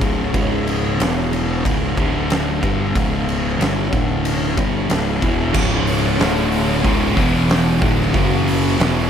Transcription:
Already playing: synth drone C#4 G#4 C#5
0.01 picked electric bass C#1, distorted electric guitar C#2 G#2 C#3, kick, ride
0.34 picked electric bass C#1, distorted electric guitar C#2 G#2 C#3, kick, ride
0.67 ride
0.99 picked electric bass E1, distorted electric guitar E2 B2 E3, snare, ride
1.33 ride
1.65 picked electric bass C#1, distorted electric guitar C#2 G#2 C#3, kick, ride
1.97 picked electric bass D1, distorted electric guitar D2 A2 D3, kick, ride
2.30 snare, ride
2.61 picked electric bass G1, distorted electric guitar G2 D3 G3, synth drone C#4 E4 C#5, kick, ride
2.95 picked electric bass C#1, distorted electric guitar C#2 G#2 C#3, kick, ride
3.29 ride
3.60 picked electric bass G1, distorted electric guitar G2 D3 G3, snare, ride
3.92 picked electric bass D1, distorted electric guitar D2 A2 D3, kick, ride
4.25 ride
4.57 picked electric bass G1, distorted electric guitar G2 D3 G3, kick, ride
4.88 picked electric bass C#1, distorted electric guitar C#2 G#2 C#3, snare, ride
5.21 picked electric bass E1, distorted electric guitar E2 B2 E3, kick, ride
5.53 picked electric bass C#1, distorted electric guitar C#2 G#2 C#3, kick, crash
5.87 open hi-hat
6.19 picked electric bass D1, distorted electric guitar D2 A2 D3, snare, open hi-hat
6.52 open hi-hat
6.84 picked electric bass C#1, distorted electric guitar C#2 G#2 C#3, kick, open hi-hat
7.16 picked electric bass E1, distorted electric guitar E2 B2 E3, kick, open hi-hat
7.49 snare, open hi-hat
7.81 picked electric bass D1, distorted electric guitar D2 A2 D3, kick, open hi-hat
8.01 snare
8.13 picked electric bass F#1, distorted electric guitar F#2 C#3 F#3, kick, open hi-hat
8.47 open hi-hat
8.79 picked electric bass E1, distorted electric guitar E2 B2 E3, snare, open hi-hat

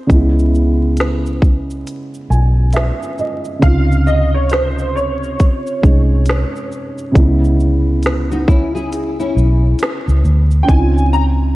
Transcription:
0.07 fingered electric bass C#2, felt piano C#3 G#3, kick, closed hi-hat, shaker
0.11 felt piano B3 E4
0.39 shaker
0.55 shaker
0.97 snare, closed hi-hat, shaker
1.26 shaker
1.42 kick, shaker
1.71 shaker
1.87 closed hi-hat, shaker
2.14 shaker
2.30 fingered electric bass B1, felt piano G#5, shaker
2.73 felt piano E5, snare, closed hi-hat, shaker
3.03 shaker
3.19 felt piano D#5, shaker
3.45 shaker
3.59 fingered electric bass C#2, felt piano C3 C#3, upright piano F5, kick, closed hi-hat, shaker
3.63 felt piano D#4 F4
3.92 shaker
4.07 upright piano D#5, shaker
4.34 upright piano C#5
4.50 upright piano C5, snare, closed hi-hat, shaker
4.79 shaker
4.96 upright piano C#5, shaker
5.24 shaker
5.40 kick, closed hi-hat, shaker
5.67 shaker
5.82 fingered electric bass C2, felt piano G#3 C#4 D#4 G#4, kick, shaker
6.26 snare, closed hi-hat, shaker
6.56 shaker
6.72 shaker
6.98 shaker
7.12 fingered electric bass C#2, felt piano C3 G#3, kick
7.16 felt piano C#3 B3 E4, closed hi-hat, shaker
7.45 shaker
7.60 shaker
8.03 snare, closed hi-hat, shaker
8.31 nylon-string guitar D#4 F#4, shaker
8.48 nylon-string guitar C#4 E4, kick, shaker
8.75 nylon-string guitar E4 G#4, shaker
8.93 closed hi-hat, shaker
9.20 nylon-string guitar C#4 E4, shaker
9.36 fingered electric bass B1, shaker
9.79 snare, closed hi-hat, shaker
10.08 fingered electric bass C#2, shaker
10.25 fingered electric bass D2, shaker
10.51 shaker
10.63 felt piano C4 C#4, upright piano G5
10.69 fingered electric bass C#2, felt piano D#4 E4, upright piano G#5, kick, closed hi-hat, shaker
10.78 felt piano F4
10.98 shaker
11.13 upright piano A#5, shaker

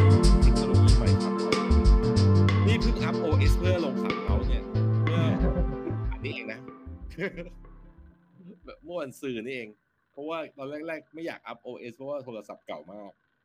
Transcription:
Already playing: analog synth bass G2, analog synth pad G3 A#3 F4 A4
0.07 tine electric piano G3 A#3 F4 A4, high conga, shaker
0.23 analog synth bass G1, high conga, shaker
0.41 kick, low conga, shaker
0.54 tine electric piano G3 A#3 F4 A4, shaker
0.74 analog synth bass G2, shaker
0.87 kick, low conga, shaker
1.04 analog synth bass G2, tine electric piano G3 A#3 F4 A4, shaker
1.20 shaker
1.37 tine electric piano G3 A#3 F4 A4, shaker
1.52 cross-stick, shaker
1.69 analog synth bass D2, tine electric piano G3 A#3 F4 A4, shaker
1.84 analog synth bass G1, kick, shaker
2.03 low conga, shaker
2.15 analog synth bass G2, tine electric piano G3 A#3 F4 A4, shaker
2.35 high conga, shaker
2.49 cross-stick, shaker
2.65 tine electric piano G3 A#3 F4 A4, high conga, shaker
2.81 analog synth bass G1, kick, high conga, shaker
2.99 low conga, shaker
3.11 tine electric piano G3 A#3 F4 A4, shaker
3.31 analog synth bass G2, shaker
3.45 kick, shaker
3.62 analog synth bass G2, tine electric piano G3 A#3 F4 A4, shaker
3.78 shaker
3.94 tine electric piano G3 A#3 F4 A4, shaker
4.10 cross-stick, shaker
4.27 analog synth bass D2, tine electric piano A3 C4 G4 B4, low conga, shaker
4.42 analog synth bass A1, analog synth pad A3 C4 G4, kick, shaker
4.61 shaker
4.73 analog synth bass A2, tine electric piano A3 C4 G4 B4, shaker
4.93 shaker
5.07 cross-stick, shaker
5.23 tine electric piano A3 C4 G4 B4, shaker
5.39 analog synth bass A1, shaker
5.57 kick, shaker
5.69 tine electric piano A3 C4 G4 B4, shaker
5.90 analog synth bass A2, shaker
6.04 kick, shaker
6.21 analog synth bass A2, tine electric piano A3 C4 G4 B4, shaker
6.36 shaker
6.53 tine electric piano A3 C4 G4 B4, shaker
6.68 cross-stick, shaker
6.86 analog synth bass E2, tine electric piano F3 D4 E4 C5, shaker
7.00 analog synth bass D2, analog synth pad D3 F3 E4, kick, shaker
7.19 shaker
7.32 analog synth bass D1, tine electric piano F3 D4 E4 C5, shaker
7.65 cross-stick
7.83 tine electric piano F3 D4 E4 C5
7.97 analog synth bass D2, kick, shaker
8.28 tine electric piano F3 D4 E4 C5
8.62 analog synth bass D1, kick, shaker
8.79 analog synth bass D2, tine electric piano F3 D4 E4 D5
9.25 analog synth bass A1, tine electric piano F3 D4 E4 C5, cross-stick

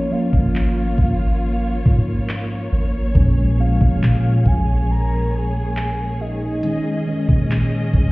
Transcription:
Already playing: tine electric piano F3 A#3 C#4, string section A#3 F4 C#5, soft synth lead C#5
0.10 tine electric piano F3 A#3 C#4, soft synth lead F5
0.33 808-style bass G#1, kick
0.56 clap
0.98 808-style bass G#1, kick
1.86 808-style bass G#2, kick
2.29 clap
2.72 808-style bass G#1
3.14 808-style bass A#1, tine electric piano A#2 F3 G#3 C#4, string section G#4, kick
3.58 tine electric piano A#2 F3 G#3 C#4, soft synth lead F5
3.81 808-style bass A#1, kick
4.02 808-style bass A#2, clap
4.46 808-style bass A#1, soft synth lead G#5, kick
4.91 soft synth lead A#5
5.34 soft synth lead G#5
5.77 clap
6.21 soft synth lead D#5
6.63 tine electric piano D#3 G#3 C#4, string section C#4 D#5, closed hi-hat
7.07 tine electric piano D#3 G#3 C#4
7.29 808-style bass A#2, kick
7.51 clap, closed hi-hat
7.94 808-style bass A#1, kick

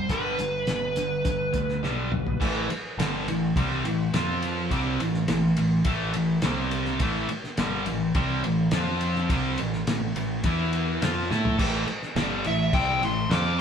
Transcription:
Already playing: lead electric guitar C5
0.09 picked electric bass G1, distorted electric guitar G2 D3 G3, lead electric guitar B4, kick, closed hi-hat
0.39 picked electric bass G1, distorted electric guitar G2 D3, closed hi-hat
0.67 picked electric bass G1, distorted electric guitar G2 D3, snare, closed hi-hat
0.96 picked electric bass G1, distorted electric guitar G2 D3, closed hi-hat
1.25 picked electric bass G1, distorted electric guitar G2 D3, kick, closed hi-hat
1.53 picked electric bass D2, distorted electric guitar G2 D3, kick, closed hi-hat
1.69 snare
1.83 picked electric bass B1, distorted electric guitar G2 D3 G3, snare
2.11 distorted electric guitar G2 D3, mid tom
2.27 floor tom
2.40 picked electric bass A1, distorted electric guitar A2 E3 A3, kick, crash
2.70 muted picked electric bass stroke, muted distorted electric guitar stroke, ride
2.98 picked electric bass G1, distorted electric guitar G2 D3 G3, snare, ride
3.27 picked electric bass A1, distorted electric guitar A2 E3, ride
3.56 picked electric bass C2, distorted electric guitar C3 G3 C4, kick, ride
3.85 picked electric bass A1, distorted electric guitar A2 E3, ride
4.13 picked electric bass F2, distorted electric guitar F3 C4 F4, snare, ride
4.42 ride
4.71 picked electric bass C2, distorted electric guitar C3 G3 C4, kick, ride
5.00 picked electric bass A1, distorted electric guitar A2 E3, ride
5.14 snare
5.28 picked electric bass A1, distorted electric guitar A2 E3, snare, ride
5.57 picked electric bass A1, distorted electric guitar A2 E3, ride
5.85 picked electric bass A1, distorted electric guitar A2 E3 A3, kick, ride
6.14 picked electric bass A1, distorted electric guitar A2 E3, ride
6.42 picked electric bass C2, distorted electric guitar C3 G3 C4, snare, ride
6.71 ride
6.85 snare
7.00 picked electric bass A1, distorted electric guitar A2 E3 A3, kick, ride
7.29 muted picked electric bass stroke, muted distorted electric guitar stroke, ride
7.44 snare
7.57 picked electric bass G1, distorted electric guitar G2 D3 G3, snare, ride
7.86 picked electric bass A1, distorted electric guitar A2 E3, ride
8.15 picked electric bass C2, distorted electric guitar C3 G3 C4, kick, ride
8.44 picked electric bass A1, distorted electric guitar A2 E3, ride
8.71 picked electric bass F2, distorted electric guitar F3 C4 F4, snare, ride
9.01 ride
9.15 snare
9.30 picked electric bass C2, distorted electric guitar C3 G3 C4, kick, ride
9.58 picked electric bass A1, distorted electric guitar A2 E3, ride
9.73 snare
9.87 picked electric bass A1, distorted electric guitar A2 E3, snare, ride
10.16 picked electric bass A1, distorted electric guitar A2 E3, ride
10.44 picked electric bass E2, distorted electric guitar E3 B3 E4, kick, ride
10.73 ride
11.02 picked electric bass F2, distorted electric guitar F3 C4 F4, snare, ride
11.30 picked electric bass A2, distorted electric guitar A3 E4 A4, snare
11.45 floor tom
11.58 picked electric bass A1, distorted electric guitar A2 E3 A3, kick, crash
11.87 muted picked electric bass stroke, muted distorted electric guitar stroke, crash
12.02 snare
12.15 picked electric bass G1, distorted electric guitar G2 D3 G3, snare, crash
12.44 picked electric bass A1, distorted electric guitar A2 E3, lead electric guitar E5, crash
12.73 picked electric bass C2, distorted electric guitar C3 G3 C4, lead electric guitar G5, kick, crash
13.01 picked electric bass A1, distorted electric guitar A2 E3, lead electric guitar C6, crash
13.30 picked electric bass F2, distorted electric guitar F3 C4 F4, lead electric guitar D6, snare, crash

